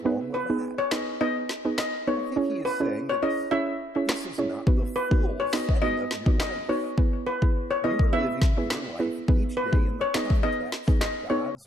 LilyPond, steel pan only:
\new Staff \with { instrumentName = "Steel pan" } { \time 4/4 \key gis \minor \tempo 4 = 104 r8 b'16 r8 cis''16 dis''16 r16 dis''8. r16 dis''16 r16 cis''16 r16 | r8 b'16 r8 cis''16 dis''16 r16 e''8. r4 r16 | r8 b'16 r8 cis''16 dis''16 r16 dis''8. r16 dis''16 r16 cis''16 r16 | r8 b'16 r8 cis''16 dis''16 r16 e''8. r4 r16 |
r8 b'16 r8 cis''16 dis''16 r16 dis''8. r16 dis''16 r16 cis''16 r16 | }